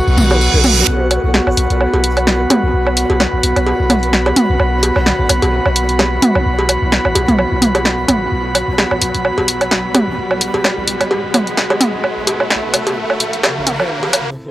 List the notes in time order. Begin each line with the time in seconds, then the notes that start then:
Already playing: B3 F#4 A4 F#5 C#6, reverse cymbal
0.07 B1, tambourine
0.17 B1, mid tom, tambourine
0.30 tambourine, cowbell, low woodblock
0.41 tambourine
0.54 B1, tambourine
0.64 mid tom, tambourine, low woodblock
0.77 tambourine
0.87 B1, riser
1.11 B5, closed hi-hat, low woodblock
1.24 B1
1.34 snare, cowbell
1.47 A1, low woodblock
1.57 B1, closed hi-hat
1.70 B1, closed hi-hat
1.81 low woodblock
1.94 B1, cowbell
2.04 closed hi-hat
2.17 closed hi-hat, low woodblock
2.27 snare
2.50 closed hi-hat, mid tom, cowbell, low woodblock
2.63 B1
2.73 B1
2.87 low woodblock
2.97 closed hi-hat
3.10 B1, cowbell
3.20 snare, low woodblock
3.33 A1
3.43 B1, closed hi-hat
3.56 B1, closed hi-hat, low woodblock
3.67 cowbell
3.80 B1
3.90 closed hi-hat, mid tom, low woodblock
4.03 closed hi-hat
4.13 snare
4.26 cowbell, low woodblock
4.36 closed hi-hat, mid tom
4.49 B1
4.60 B1, low woodblock
4.83 closed hi-hat, cowbell
4.96 B1, low woodblock
5.06 snare
5.19 A1
5.29 B1, closed hi-hat, low woodblock
5.42 B1, closed hi-hat, cowbell
5.66 B1, low woodblock
5.76 closed hi-hat
5.89 closed hi-hat
5.99 snare, cowbell, low woodblock
6.22 closed hi-hat, mid tom
6.35 B1, low woodblock
6.46 B1
6.59 cowbell
6.69 closed hi-hat, low woodblock
6.82 B1
6.92 snare
7.05 A1, low woodblock
7.15 B1, closed hi-hat, cowbell
7.28 B1, closed hi-hat, mid tom
7.39 low woodblock
7.52 B1
7.62 closed hi-hat, mid tom
7.75 closed hi-hat, cowbell, low woodblock
7.85 snare
8.08 A1, closed hi-hat, mid tom, low woodblock
8.32 B1
8.55 closed hi-hat, low woodblock
8.68 B1
8.78 snare, cowbell
8.91 A1, low woodblock
9.01 B1, closed hi-hat
9.14 B1, closed hi-hat
9.25 low woodblock
9.38 B1, cowbell
9.48 closed hi-hat
9.61 closed hi-hat, low woodblock
9.71 snare
9.95 closed hi-hat, mid tom, cowbell, low woodblock
10.07 B1
10.18 B1
10.31 low woodblock
10.41 closed hi-hat
10.54 B1, cowbell
10.64 snare, low woodblock
10.77 A1
10.87 B1, closed hi-hat
11.00 B1, closed hi-hat, low woodblock
11.11 cowbell
11.24 B1
11.34 closed hi-hat, mid tom, low woodblock
11.47 closed hi-hat
11.57 snare
11.70 cowbell, low woodblock
11.81 closed hi-hat, mid tom
11.94 B1
12.04 B1, low woodblock
12.27 closed hi-hat, cowbell
12.40 B1, low woodblock
12.50 snare
12.63 A1
12.74 B1, closed hi-hat, low woodblock
12.87 B1, closed hi-hat, cowbell
13.10 B1, low woodblock
13.20 closed hi-hat
13.33 closed hi-hat
13.43 snare, cowbell, low woodblock
13.67 closed hi-hat, mid tom
13.80 B1, low woodblock
13.90 B1
14.03 cowbell
14.13 closed hi-hat, low woodblock
14.26 B1